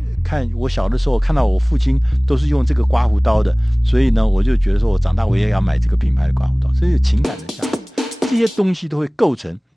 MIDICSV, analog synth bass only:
0, 0, Header, 1, 2, 480
1, 0, Start_track
1, 0, Tempo, 487805
1, 1370, Time_signature, 4, 2, 24, 8
1, 8447, End_track
2, 0, Start_track
2, 0, Title_t, "Analog synth bass"
2, 0, Program_c, 0, 38
2, 0, Note_on_c, 0, 34, 93
2, 148, Note_off_c, 0, 34, 0
2, 170, Note_on_c, 0, 29, 85
2, 1348, Note_off_c, 0, 29, 0
2, 1370, Note_on_c, 0, 34, 93
2, 2068, Note_off_c, 0, 34, 0
2, 2090, Note_on_c, 0, 36, 83
2, 3269, Note_off_c, 0, 36, 0
2, 3290, Note_on_c, 0, 34, 90
2, 3989, Note_off_c, 0, 34, 0
2, 4010, Note_on_c, 0, 29, 89
2, 5189, Note_off_c, 0, 29, 0
2, 5210, Note_on_c, 0, 34, 88
2, 5909, Note_off_c, 0, 34, 0
2, 5930, Note_on_c, 0, 36, 89
2, 7109, Note_off_c, 0, 36, 0
2, 8447, End_track
0, 0, End_of_file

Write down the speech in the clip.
看我小的时候，看到我父亲都是用这个刮胡刀的，所以呢，我就觉得说我长大我也要买这个品牌的刮胡刀，这是情感的价值。这些东西都会构成